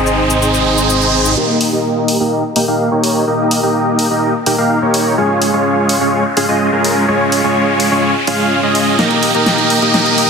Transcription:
Already playing: detuned saw bass G#1, supersaw synth C4 D#4 G#4 C5 D#5, riser
0.06 shaker
0.30 shaker
0.42 shaker
0.54 shaker
0.78 shaker
0.90 shaker
1.02 shaker
1.25 shaker
1.37 supersaw synth A#3 D#4 G4 A#4 D#5, riser
1.61 open hi-hat
1.73 supersaw synth A#3 D#4 G4 A#4 D#5
2.08 open hi-hat
2.20 supersaw synth A#3 D#4 G4 A#4 D#5
2.56 supersaw synth A#3 D#4 G4 A#4 G5, open hi-hat
2.68 supersaw synth A#3 D#4 G4 A#4 F5
2.92 supersaw synth A#3 D#4 G4 A#4 C#5
3.04 open hi-hat
3.27 supersaw synth A#3 D#4 G4 A#4 D#5
3.51 open hi-hat
3.63 supersaw synth A#3 D#4 G4 A#4 D#5
3.99 open hi-hat
4.11 supersaw synth A#3 D#4 G4 A#4 D#5
4.46 supersaw synth A#3 D#4 G4 A#4 G5, open hi-hat
4.58 supersaw synth A#3 D#4 G4 A#4 F5
4.82 supersaw synth A#3 D#4 G4 A#4 C#5
4.94 open hi-hat
5.18 supersaw synth G#3 C#4 F4 G#4 C#5
5.42 open hi-hat
5.54 supersaw synth G#3 C#4 F4 G#4 C#5
5.89 open hi-hat
6.01 supersaw synth G#3 C#4 F4 G#4 C#5
6.37 supersaw synth G#3 C#4 F4 G#4 F5, open hi-hat
6.49 supersaw synth G#3 C#4 F4 G#4 D#5
6.73 supersaw synth G#3 C#4 F4 G#4 A#4
6.85 open hi-hat
7.08 supersaw synth G#3 C#4 F4 G#4 C#5
7.32 open hi-hat
7.44 supersaw synth G#3 C#4 F4 G#4 C#5
7.80 open hi-hat
7.92 supersaw synth G#3 C#4 F4 G#4 C#5
8.27 supersaw synth G#3 C#4 F4 G#4 F5, open hi-hat
8.63 supersaw synth G#3 C#4 F4 G#4 D#5
8.75 open hi-hat
8.99 supersaw synth A#3 D#4 G4 A#4 D#5, snare, closed hi-hat
9.11 closed hi-hat
9.23 open hi-hat
9.35 supersaw synth A#3 D#4 G4 A#4 D#5, closed hi-hat
9.46 snare, closed hi-hat
9.58 closed hi-hat
9.70 open hi-hat
9.82 supersaw synth A#3 D#4 G4 A#4 D#5, closed hi-hat
9.94 supersaw synth A#3 D#4 G4 A#4 D#5, snare, closed hi-hat
10.06 closed hi-hat
10.18 open hi-hat

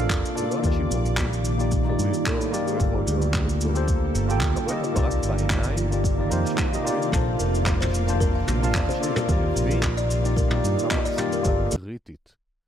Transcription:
Already playing: ambient pad C3 A#3 F4 A4 D5, tine electric piano A#3 D4 F4
0.00 tine electric piano A4 F5
0.10 fingered electric bass F1, kick, clap, cabasa
0.25 cabasa
0.35 tine electric piano A#3 D4 F4 A4 D5, cabasa
0.51 cabasa
0.60 fingered electric bass D#2, ambient pad D#3 G3, tine electric piano A#3 D#4 F4, kick, cabasa
0.65 tine electric piano G4 D5
0.90 fingered electric bass A#1, cabasa
1.06 cabasa
1.17 kick, clap, cabasa
1.33 cabasa
1.45 cabasa
1.58 tine electric piano A#3 D#4 F4 G4 D5, cabasa
1.71 kick, cabasa
1.83 tine electric piano A#3 D#4 F4
1.88 tine electric piano G4 D5
1.99 fingered electric bass G2, cabasa
2.14 cabasa
2.26 kick, clap, cabasa
2.41 cabasa
2.51 tine electric piano A#3 D#4 F4 G4 D5, cabasa
2.68 cabasa
2.76 fingered electric bass G1, tine electric piano A#3 F4 G4, ambient pad F4, kick, cabasa
2.80 ambient pad D3 A4, tine electric piano A4 D5
3.07 fingered electric bass D2, cabasa
3.22 cabasa
3.34 kick, clap, cabasa
3.49 cabasa
3.61 cabasa
3.74 tine electric piano A#3 F4 G4 A4 C5, cabasa
3.88 kick, cabasa
4.15 fingered electric bass G1, cabasa
4.28 tine electric piano A#3 F4 G4 A4 G5, cabasa
4.41 fingered electric bass D2, kick, clap, cabasa
4.57 cabasa
4.67 ambient pad C3 D#3 D5, tine electric piano A#3 D#4 F4 G4 D#5, cabasa
4.84 cabasa
4.92 fingered electric bass C2, tine electric piano A#3 D#4 F4, kick
4.96 tine electric piano G4 D5, cabasa
5.11 cabasa
5.23 fingered electric bass G1, cabasa
5.38 cabasa
5.50 kick, clap, cabasa
5.63 cabasa
5.77 cabasa
5.90 tine electric piano A#3 D#4 F4 G4 D5, cabasa
6.04 kick, cabasa
6.17 tine electric piano A#3 D#4 F4 G4 D5
6.30 fingered electric bass F2, tine electric piano A#3 D#4 F4 G4 C5, cabasa
6.46 cabasa
6.58 kick, clap, cabasa
6.71 tine electric piano A#3 D#4 F4 G4 D#5, cabasa
6.83 tine electric piano A#3 D#4 F4 G4 D5, cabasa
7.02 cabasa
7.09 fingered electric bass A#1, tine electric piano A#3 D4 F4, ambient pad A#3, kalimba A4, kick, mid tom
7.14 tine electric piano C5 A5, cabasa
7.39 fingered electric bass F1, kalimba A#4, cabasa
7.55 cabasa
7.66 kick, clap, cabasa
7.81 kalimba C5, mid tom, cabasa
7.94 cabasa
8.06 tine electric piano A#3 D4 F4 C5 A5, cabasa
8.20 kalimba A#4, kick, cabasa
8.35 kalimba F5
8.48 fingered electric bass A#1, mid tom, cabasa
8.61 tine electric piano A#3 D4 F4 F5 A5, cabasa
8.74 fingered electric bass F1, kalimba D5, kick, clap, cabasa
8.89 kalimba C5, cabasa
9.00 tine electric piano A#3 D4 F4 A4 D5, cabasa
9.16 kalimba A#4, mid tom, cabasa
9.25 fingered electric bass D#2, ambient pad D#3 G3, tine electric piano A#3 D#4 F4, kalimba G4, kick, cabasa
9.30 tine electric piano G4 D5
9.55 fingered electric bass A#1, kalimba A#4, cabasa
9.71 cabasa
9.83 kick, clap, mid tom, cabasa
9.97 kalimba D5, cabasa
10.11 cabasa
10.23 tine electric piano A#3 D#4 F4 G4 D5, cabasa
10.36 kalimba A#4, kick, cabasa
10.48 tine electric piano A#3 D#4 F4, kalimba F5, mid tom
10.53 tine electric piano G4 D5
10.64 fingered electric bass G2, cabasa
10.79 cabasa
10.90 kalimba D#5, kick, clap, cabasa
11.05 kalimba D5, cabasa
11.16 tine electric piano A#3 D#4 F4 G4 D5, mid tom, cabasa
11.32 kalimba A#4, cabasa
11.41 fingered electric bass G1, ambient pad D3 G3 A#3, tine electric piano A#3 F4 G4, kalimba G4, kick, cabasa
11.46 tine electric piano A4 D5
11.71 fingered electric bass D2, kalimba A4, cabasa

